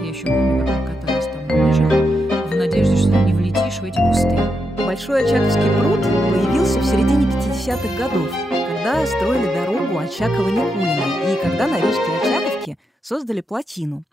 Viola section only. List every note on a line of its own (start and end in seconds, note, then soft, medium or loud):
0.67 0.75 G3 medium
1.08 1.16 G3 soft
1.91 1.99 G3 medium
2.31 2.39 G3 medium
3.13 3.21 A#3 medium
3.55 3.63 A#3 medium
4.37 4.45 G#3 medium
4.78 4.86 G#3 soft
5.19 5.98 G#3 medium
6.03 6.44 G#3 soft
6.44 7.51 G3 soft
8.11 8.43 F3 soft
8.11 8.43 C4 soft
8.52 8.84 F3 soft
8.52 8.84 C4 soft
9.35 9.66 F3 soft
9.35 9.66 C#4 soft
9.76 10.08 F3 soft
9.76 10.08 C#4 soft
10.59 10.90 F3 soft
10.59 10.90 C#4 soft
11.01 11.32 F3 soft
11.01 11.32 C#4 soft
11.83 12.14 G#3 medium
11.83 12.14 C4 soft
12.24 12.54 G#3 soft
12.24 12.54 C4 medium